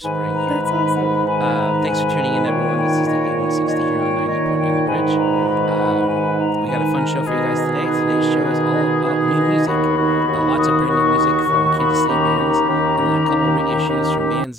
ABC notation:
X:1
M:4/4
L:1/16
Q:1/4=100
K:G#m
V:1 name="Flute"
g2 a2 b2 f2 g2 a2 g4 | =g2 g2 d2 c2 d2 g2 d2 g2 | g2 a2 b2 f2 g2 a2 g3 z | d2 d2 B2 A2 B2 d2 B2 d2 |
[K:B] b6 d'2 c'6 b2 | a3 a8- a3 z2 |]
V:2 name="Oboe"
B4 B4 B4 B4 | c4 c4 c4 c4 | B4 B4 B2 z2 B2 A2 | G4 G4 G4 G4 |
[K:B] F2 F2 F2 F2 F2 F2 F2 F2 | =G2 G2 G2 G2 G2 G2 G2 G2 |]
V:3 name="Clarinet"
D4 D4 D4 D4 | D4 D4 D4 D4 | D4 D4 D2 z2 D4 | D4 D4 D4 D4 |
[K:B] D2 D2 D2 D2 D2 D2 D2 D2 | C2 C2 C2 C2 C2 C2 C2 C2 |]
V:4 name="French horn" clef=bass
D,4 D,4 D,4 D,4 | D,4 D,4 D,4 D,4 | D,4 D,4 D,2 z2 D,4 | D,4 D,4 D,4 D,4 |
[K:B] D,2 D,2 D,2 D,2 D,2 D,2 D,2 D,2 | D,2 D,2 D,2 D,2 D,2 D,2 D,2 D,2 |]
V:5 name="Bassoon" clef=bass
G,,16 | A,,16 | G,,12- G,,2 z2 | B,,16 |
[K:B] D,,4 D,,4 D,,4 D,,4 | D,,4 D,,4 D,,4 D,,4 |]